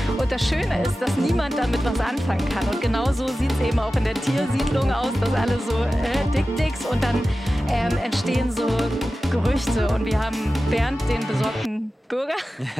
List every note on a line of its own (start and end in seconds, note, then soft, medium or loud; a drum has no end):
0.00 0.13 G1 medium
0.00 1.25 G3 medium
0.00 4.78 D4 medium
0.00 1.25 F4 medium
0.00 1.26 A#4 medium
0.08 0.16 A#3 medium
0.08 0.16 D4 medium
0.08 0.16 F4 medium
0.08 0.16 A4 medium
0.08 snare soft
0.19 0.26 G1 loud
0.19 kick medium
0.19 ride medium
0.41 0.65 D2 medium
0.41 kick loud
0.41 ride medium
0.52 ride soft
0.63 0.74 F1 medium
0.63 ride medium
0.74 0.83 G1 soft
0.74 0.84 F3 medium
0.85 0.92 G1 loud
0.85 0.90 F4 medium
0.85 ride medium
1.07 1.14 G2 loud
1.07 snare loud
1.07 ride medium
1.18 1.26 F3 medium
1.18 1.26 A#3 medium
1.18 1.26 F4 medium
1.18 1.26 A4 medium
1.18 snare soft
1.29 1.36 A#1 medium
1.29 3.04 A3 medium
1.29 1.40 A#3 medium
1.29 3.04 A#3 medium
1.29 kick loud
1.29 ride medium
1.51 1.62 D4 medium
1.51 snare medium
1.51 ride medium
1.62 1.89 A#1 loud
1.62 snare medium
1.73 1.81 D4 medium
1.73 snare loud
1.73 ride medium
1.84 1.92 C4 medium
1.84 1.92 D4 medium
1.84 1.92 A4 medium
1.84 snare medium
1.95 2.03 A#1 loud
1.95 2.00 A#3 medium
1.95 snare soft
1.95 ride medium
2.06 snare soft
2.17 2.41 F2 medium
2.17 ride medium
2.39 2.50 F1 medium
2.39 2.50 D4 medium
2.39 snare loud
2.39 ride medium
2.51 2.59 A#1 soft
2.51 snare loud
2.51 ride medium
2.61 2.69 A#1 loud
2.61 2.72 A#3 medium
2.61 snare loud
2.61 ride medium
2.72 2.80 F4 medium
2.72 snare loud
2.72 ride medium
2.83 2.91 A#2 medium
2.83 2.88 A#3 medium
2.83 kick medium
2.83 ride medium
2.95 3.02 C4 medium
2.95 3.02 D4 medium
2.95 3.02 A4 medium
3.05 3.13 D2 medium
3.05 4.80 D3 medium
3.05 4.80 F#4 medium
3.05 4.80 A4 medium
3.05 kick loud
3.05 ride medium
3.17 ride soft
3.28 snare soft
3.28 open hi-hat medium
3.39 3.66 D2 loud
3.50 snare loud
3.50 ride medium
3.61 3.69 A3 medium
3.61 3.69 D4 medium
3.61 3.69 F#4 medium
3.61 3.69 A4 medium
3.61 snare soft
3.71 3.79 D2 medium
3.71 kick medium
3.71 ride medium
3.94 4.08 A1 medium
3.94 kick loud
3.94 ride medium
4.05 ride soft
4.16 snare loud
4.16 ride medium
4.27 4.37 C3 medium
4.27 snare loud
4.27 ride medium
4.37 4.45 F#3 medium
4.37 ride medium
4.48 4.56 A2 medium
4.48 4.53 A3 medium
4.59 4.67 D1 medium
4.59 4.70 D4 medium
4.59 snare loud
4.59 ride medium
4.71 4.78 F#2 medium
4.71 4.81 C3 medium
4.71 4.79 D4 medium
4.71 4.79 F#4 medium
4.71 4.79 A4 medium
4.71 snare soft
4.82 4.89 G1 loud
4.82 4.92 G3 loud
4.82 8.31 G3 medium
4.82 10.08 D4 medium
4.82 8.31 F4 medium
4.82 8.31 A#4 medium
4.82 kick loud
4.82 ride medium
5.03 5.14 A#3 medium
5.03 snare medium
5.03 ride medium
5.15 5.42 G1 loud
5.15 snare medium
5.25 5.33 C4 medium
5.25 snare loud
5.25 ride medium
5.37 5.45 A#3 medium
5.37 5.45 F4 medium
5.37 5.45 A4 medium
5.37 snare medium
5.48 5.55 G1 loud
5.48 5.53 G3 medium
5.48 snare soft
5.48 ride medium
5.59 snare soft
5.70 5.94 D2 medium
5.70 ride medium
5.92 6.03 F1 medium
5.92 6.03 A#3 medium
5.92 kick medium
5.92 ride medium
6.03 6.12 G1 soft
6.03 snare medium
6.14 6.22 G1 loud
6.14 6.25 G3 medium
6.14 snare loud
6.14 ride medium
6.25 6.33 D4 medium
6.25 kick medium
6.36 6.44 G2 medium
6.36 6.41 G3 medium
6.36 kick medium
6.36 ride medium
6.47 6.55 A#3 medium
6.47 6.55 F4 medium
6.47 6.55 A4 medium
6.58 6.66 G1 loud
6.58 kick loud
6.58 ride medium
6.70 ride soft
6.80 snare soft
6.80 open hi-hat medium
6.92 7.19 G1 loud
7.02 snare loud
7.02 ride medium
7.14 7.22 A#3 medium
7.14 7.22 D4 medium
7.14 7.22 F4 medium
7.14 7.22 A4 medium
7.14 snare soft
7.24 7.32 G1 medium
7.24 kick medium
7.24 ride medium
7.46 7.71 D2 medium
7.46 kick loud
7.46 ride medium
7.58 ride soft
7.69 7.80 F1 medium
7.69 ride medium
7.80 7.89 G1 soft
7.80 7.90 F3 medium
7.90 7.98 G1 loud
7.90 7.96 F4 medium
7.90 ride medium
8.13 8.20 G2 loud
8.13 snare loud
8.13 ride medium
8.24 8.32 F3 medium
8.24 8.32 A#3 medium
8.24 8.32 F4 medium
8.24 8.32 A4 medium
8.24 snare soft
8.34 8.42 A#1 medium
8.34 10.10 A3 medium
8.34 10.10 A#3 medium
8.34 8.46 A#3 loud
8.34 kick loud
8.34 ride medium
8.57 8.68 D4 medium
8.57 snare medium
8.57 ride medium
8.68 8.95 A#1 loud
8.68 snare medium
8.79 8.87 D4 medium
8.79 snare loud
8.79 ride medium
8.90 8.98 C4 medium
8.90 8.98 D4 medium
8.90 8.98 A4 medium
8.90 snare soft
9.01 9.09 A#1 medium
9.01 9.06 A#3 medium
9.01 snare loud
9.01 ride medium
9.12 snare soft
9.23 9.47 F2 medium
9.23 snare loud
9.23 ride medium
9.45 9.56 F1 medium
9.45 9.56 D4 medium
9.45 kick medium
9.45 ride medium
9.56 9.65 A#1 soft
9.56 snare medium
9.67 9.75 A#1 loud
9.67 9.78 A#3 medium
9.67 snare loud
9.67 ride medium
9.78 9.86 F4 medium
9.78 kick medium
9.89 9.97 A#2 loud
9.89 9.94 A#3 medium
9.89 kick medium
9.89 ride medium
10.01 10.09 C4 medium
10.01 10.09 D4 medium
10.01 10.08 A4 medium
10.11 10.19 D2 loud
10.11 11.65 D3 medium
10.11 11.65 D4 medium
10.11 11.65 F#4 medium
10.11 11.65 A4 medium
10.11 kick loud
10.11 ride medium
10.22 ride soft
10.33 snare soft
10.33 open hi-hat medium
10.45 10.72 D2 medium
10.55 snare loud
10.55 ride medium
10.67 10.74 A3 medium
10.67 10.75 D4 medium
10.67 10.75 F#4 medium
10.67 10.75 A4 medium
10.67 snare soft
10.77 10.85 D2 loud
10.77 kick medium
10.77 ride medium
10.99 11.14 A1 medium
10.99 ride medium
10.99 reverse cymbal medium
11.11 ride soft
11.21 ride medium
11.33 11.43 C3 medium
11.44 11.49 C4 medium
11.44 ride medium
11.55 11.62 A2 medium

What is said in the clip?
Und das Schöne ist, dass niemand damit was anfangen kann. Und genau so sieht es eben auch in der Tiersiedlung aus, dass alle so äh, Dick Dicks und dann ähm, entstehen so Gerüchte. Und wir haben Bernd, den besorgten Bürger.